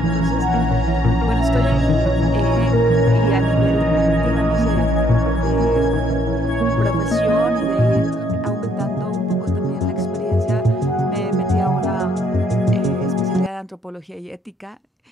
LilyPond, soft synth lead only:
\new Staff \with { instrumentName = "Soft synth lead" } { \time 4/4 \key fis \mixolydian \tempo 4 = 89 r8 fis''4 r8 e''8 dis''8 cis''8 cis''8 | ais'8 b'8 dis''8 dis''2 cis''8 | ais'4 r8 cis''4 dis''4. | e''8 fis''8 e''8 dis''8 cis''8 e''4. |
fis''8 gis''8 fis''8 e''8 dis''4. r8 | }